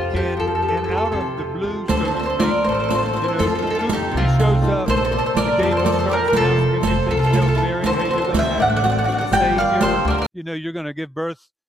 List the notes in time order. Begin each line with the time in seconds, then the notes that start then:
Already playing: C3 F4 G4 A4
0.13 F2 F4 G4 A4
0.37 F2 F3 A4
0.47 A4
0.55 A4
0.62 F4 G4 A4
0.68 A4
0.77 A4
0.84 A4
0.88 F2 F4 G4 A4
0.97 A4
1.05 A4
1.12 F2 C3 A4
1.21 A4
1.37 F4 G4 A4
1.63 E2 F4 G4 A4
1.88 D2 D3 A4 C5, riq
1.97 A4 C5
2.05 A4 C5
2.11 C4 D4 F4 C5
2.17 A4 C5
2.23 A4 C5
2.30 A4
2.39 D2 C4 D4 F4 D5, riq
2.43 A#4
2.64 A1 A3 C5
2.69 A4 C5
2.74 A4
2.80 A4 C5
2.89 C4 D4 F4 A4 C5, riq
2.95 A4 C5
3.03 A4 C5
3.09 C5
3.13 C4 D4 F4 A4 C5, riq
3.22 A4 C5
3.28 A4
3.38 F2 F3 A4, riq
3.43 F4 A4
3.50 F4
3.55 F4 A4
3.62 D#4 F4 A4
3.67 F4 A4
3.75 F4 A4
3.81 F4
3.87 F2 D#4 F4 A4, riq
3.93 D#4 G4
4.11 C2 C3
4.17 C4 F4
4.39 D#4 F4 A4, riq
4.62 D#4 F4 A4, riq
4.86 A#1 A#3 A4 C5, riq
4.97 A4 C5
5.05 A4 C5
5.10 A4 A#4 C5 D5
5.19 A4 C5
5.26 A4 C5
5.34 A#1 A4 A#4 D5, riq
5.38 A#4
5.59 F2 F3
5.63 A4 C5
5.71 A4 C5
5.77 A4 C5
5.83 A4 A#4 C5 D5, riq
5.93 A4 C5
5.99 A4 C5
6.07 A4 A#4 D5, riq
6.11 G4 A#4
6.28 G4 A#4
6.32 F1 F3, riq
6.36 F4 A4
6.57 E4 F4 A4, riq
6.81 F1 E4 F4 A4, riq
6.87 C5
7.06 C2 C3
7.11 F4 A4
7.17 F4 A4
7.24 F4 A4
7.29 E4 F4 A4, riq
7.34 A4
7.42 F4 A4
7.48 F4 A4
7.55 E4 F4 A4, riq
7.82 D2 D3 A4, riq
7.87 C5
7.92 A4
7.99 A4 C5
8.05 C4 D4 A4
8.10 F#4 A4 C5
8.18 C5
8.22 A4 C5
8.32 D2 C4 D4 F#4, riq
8.37 C5 E5
8.58 A1 A3 D5 F#5
8.68 D5 F#5
8.76 D5 F#5
8.83 C4 D4 F#4 D5 F#5, riq
8.90 D5 F#5
8.99 D5 F#5
9.04 C4 D4 F#4 D5 F#5
9.09 D5, riq
9.14 F#5
9.18 D5 F#5
9.31 G1 G3 D5 G5, riq
9.56 F4 G4 A#4 D5 F5
9.80 G1 F4 G4 A4 A#4 C5, riq
10.05 D2 D3 D5
10.10 A#4 D5
10.18 A#4 D5